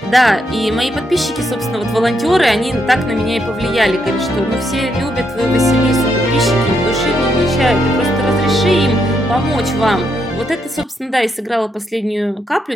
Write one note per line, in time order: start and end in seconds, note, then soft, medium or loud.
0.01 0.10 D#2 soft
0.01 0.10 D#3 medium
0.01 0.12 G3 medium
0.01 0.09 A#3 medium
0.01 1.34 A#3 soft
0.01 1.34 A#4 medium
0.01 0.10 A#4 soft
0.01 1.34 D#5 medium
0.01 0.10 G5 soft
0.01 1.34 G5 soft
0.24 0.33 D#2 soft
0.24 0.34 D#3 soft
0.24 0.69 C4 medium
0.24 0.69 D#4 medium
0.24 0.33 A#4 soft
0.24 0.33 G5 soft
0.48 0.56 D#2 soft
0.48 0.56 D#3 soft
0.48 0.56 A#4 soft
0.48 0.56 G5 soft
0.69 0.78 D#2 soft
0.69 0.79 D#3 soft
0.69 0.80 D#4 medium
0.69 0.92 G4 medium
0.69 0.79 A#4 soft
0.69 0.79 G5 soft
0.92 1.01 D#2 medium
0.92 1.01 D#3 medium
0.92 1.15 D4 medium
0.92 1.00 F4 medium
0.92 1.02 A#4 soft
0.92 1.00 G5 soft
1.14 1.23 D#2 soft
1.14 1.23 D#3 medium
1.14 1.38 C4 medium
1.14 1.37 D#4 medium
1.14 1.23 A#4 soft
1.14 1.22 G5 soft
1.37 1.46 A#1 medium
1.37 1.46 A#2 medium
1.37 1.82 A#3 soft
1.37 1.48 A#3 medium
1.37 1.60 D4 medium
1.37 1.46 A#4 soft
1.37 1.82 A#4 soft
1.37 1.46 D5 soft
1.37 1.83 D5 soft
1.37 1.45 G#5 soft
1.37 1.83 G#5 soft
1.60 1.69 A#1 soft
1.60 1.69 A#2 soft
1.60 1.83 G#3 medium
1.60 1.83 C4 medium
1.60 1.69 A#4 soft
1.60 1.69 D5 soft
1.60 1.69 G#5 soft
1.82 1.91 A#1 medium
1.82 1.91 A#2 soft
1.82 2.51 F3 medium
1.82 2.49 A#3 medium
1.82 2.27 A#3 medium
1.82 2.28 A#4 medium
1.82 1.92 A#4 soft
1.82 2.29 D5 soft
1.82 1.93 D5 medium
1.82 2.30 G#5 soft
1.82 1.92 G#5 soft
2.05 2.14 A#1 medium
2.05 2.13 A#2 medium
2.05 2.15 A#4 soft
2.05 2.15 D5 soft
2.05 2.13 G#5 soft
2.28 2.36 D#2 medium
2.28 2.74 A#3 medium
2.28 2.74 A#4 medium
2.28 2.36 A#4 soft
2.28 2.73 D#5 soft
2.28 2.36 D#5 soft
2.28 2.36 G5 soft
2.28 2.74 G5 medium
2.50 2.58 D#2 medium
2.50 2.58 D#2 soft
2.50 2.59 A#4 soft
2.50 2.59 D#5 soft
2.50 2.58 G5 soft
2.72 2.80 F1 medium
2.72 2.80 F2 medium
2.72 4.06 G#3 medium
2.72 2.94 G#3 medium
2.72 2.93 C4 medium
2.72 4.06 C5 medium
2.72 2.81 C5 soft
2.72 4.07 F5 medium
2.72 2.80 G#5 medium
2.72 4.08 G#5 medium
2.94 3.04 F1 soft
2.94 3.03 F2 medium
2.94 3.40 D4 medium
2.94 3.40 F4 medium
2.94 3.04 C5 soft
2.94 3.02 G#5 soft
3.17 3.26 F1 medium
3.17 3.26 F2 medium
3.17 3.26 C5 medium
3.17 3.25 G#5 soft
3.39 3.48 F1 medium
3.39 3.48 F2 medium
3.39 3.50 F4 medium
3.39 3.48 G#4 medium
3.39 3.48 C5 soft
3.39 3.47 G#5 medium
3.60 3.70 F1 medium
3.60 3.70 F2 medium
3.60 3.72 D#4 medium
3.60 3.84 G4 medium
3.60 3.70 C5 soft
3.60 3.68 G#5 soft
3.83 3.92 F1 medium
3.83 3.92 F2 medium
3.83 4.05 D4 medium
3.83 4.07 F4 medium
3.83 3.92 C5 medium
3.83 3.91 G#5 medium
4.05 4.14 C2 medium
4.05 4.15 C2 medium
4.05 4.50 G3 medium
4.05 4.28 C4 medium
4.05 4.28 E4 medium
4.05 4.14 C5 medium
4.05 4.49 C5 medium
4.05 4.49 E5 medium
4.05 4.14 E5 medium
4.05 4.13 G5 medium
4.05 4.50 A#5 medium
4.28 4.37 C2 medium
4.28 4.50 A#3 medium
4.28 4.50 D4 medium
4.28 4.36 C5 medium
4.28 4.36 E5 soft
4.28 4.36 G5 soft
4.49 4.58 C2 medium
4.49 5.16 G3 medium
4.49 4.96 G3 medium
4.49 5.17 C4 medium
4.49 4.94 C5 medium
4.49 4.59 C5 medium
4.49 4.95 E5 medium
4.49 4.59 E5 medium
4.49 4.59 G5 medium
4.49 4.96 A#5 medium
4.72 4.80 C2 medium
4.72 4.80 C5 soft
4.72 4.80 E5 soft
4.72 4.81 G5 medium
4.93 5.02 F1 medium
4.93 5.03 F2 medium
4.93 5.37 F3 medium
4.93 5.03 C5 medium
4.93 5.38 C5 medium
4.93 5.37 F5 soft
4.93 5.03 F5 medium
4.93 5.02 G#5 medium
4.93 5.38 G#5 medium
5.16 5.24 F1 medium
5.16 5.25 F2 medium
5.16 5.24 C5 medium
5.16 5.25 F5 medium
5.16 5.24 G#5 medium
5.37 6.21 A1 medium
5.37 6.21 A2 medium
5.37 6.23 F3 medium
5.37 5.99 C4 medium
5.37 6.00 F4 loud
5.37 5.46 C5 medium
5.37 6.24 C5 medium
5.37 5.79 D5 medium
5.37 6.08 F5 medium
5.37 5.79 F5 medium
5.37 6.27 A5 medium
5.60 6.24 F5 medium
5.82 6.04 C5 medium
5.82 6.02 D#5 medium
6.03 6.25 A4 medium
6.03 6.25 C5 medium
6.03 6.25 D#5 medium
6.23 6.69 A#1 medium
6.23 6.69 A#2 medium
6.23 6.70 F3 medium
6.23 6.46 F4 medium
6.23 6.47 A#4 loud
6.23 6.67 D5 medium
6.23 6.68 D5 medium
6.23 6.68 F5 medium
6.23 7.11 F5 medium
6.23 6.71 A#5 medium
6.46 6.56 D#4 medium
6.46 6.69 G4 loud
6.68 8.01 F1 medium
6.68 8.01 F2 medium
6.68 7.30 D#3 medium
6.68 6.78 C4 medium
6.68 6.91 F4 medium
6.68 7.28 C5 medium
6.68 7.12 D5 medium
6.68 7.12 F5 medium
6.68 7.28 F5 medium
6.68 7.30 A5 medium
6.90 7.12 F4 medium
6.90 7.12 A4 medium
7.12 7.35 D#4 loud
7.12 7.35 G4 loud
7.12 7.55 C5 medium
7.12 7.57 D#5 medium
7.12 7.57 G5 medium
7.34 7.57 D4 medium
7.34 7.57 F4 medium
7.56 7.98 D#3 medium
7.56 8.01 C4 medium
7.56 8.01 D#4 medium
7.56 7.79 C5 medium
7.56 7.98 C5 medium
7.56 8.01 F5 medium
7.56 7.99 F5 medium
7.56 7.98 A5 medium
7.79 8.01 A4 medium
8.01 9.35 G1 medium
8.01 9.35 G2 medium
8.01 8.87 D3 medium
8.01 8.23 A#3 medium
8.01 8.09 D4 loud
8.01 8.87 A#4 medium
8.01 8.90 A#4 medium
8.01 9.34 D5 medium
8.01 8.87 D5 medium
8.01 8.87 G5 medium
8.23 8.68 D#4 medium
8.23 8.67 G4 medium
8.46 8.54 A4 medium
8.68 8.91 G4 medium
8.68 8.91 A#4 medium
8.91 9.39 D3 medium
8.91 9.14 G3 medium
8.91 9.14 A#3 medium
8.91 9.35 A#4 medium
8.91 9.37 A#4 medium
8.91 9.37 D5 medium
8.91 9.36 D5 medium
8.91 9.38 G5 medium
9.13 9.38 A3 medium
9.13 9.37 C4 medium
9.37 10.28 F1 medium
9.37 10.28 F2 medium
9.37 9.83 F3 medium
9.37 9.84 C4 medium
9.37 9.83 D#4 medium
9.37 10.28 A#4 medium
9.37 9.83 A#4 soft
9.37 9.82 D5 medium
9.37 9.83 F5 medium
9.37 10.28 G5 medium
9.83 10.29 F3 medium
9.83 10.30 A#3 medium
9.83 10.30 D4 medium
9.83 10.08 A4 medium
9.83 10.31 D5 medium
9.83 10.29 F5 soft
10.07 10.30 A#4 medium
10.29 10.38 F1 medium
10.29 10.38 F2 medium
10.29 10.53 F3 soft
10.29 10.55 A4 soft
10.29 10.56 C5 soft
10.29 10.53 C5 soft
10.29 10.41 C5 medium
10.29 10.55 F5 soft
10.29 10.53 F5 medium
10.53 10.64 D5 medium
10.76 10.83 A#1 soft
10.76 10.83 F3 medium
10.76 10.83 F4 soft
10.76 10.83 A#4 soft
10.76 10.83 D5 soft
10.76 10.83 F5 medium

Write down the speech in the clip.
Да, и мои подписчики, собственно, вот волонтеры, они так на меня и повлияли. Говорят, что ну все любят твою Василису, подписчики в души в ней не чают. Ты просто разреши им помочь вам. Вот это, собственно, да, и сыграла последнюю каплю.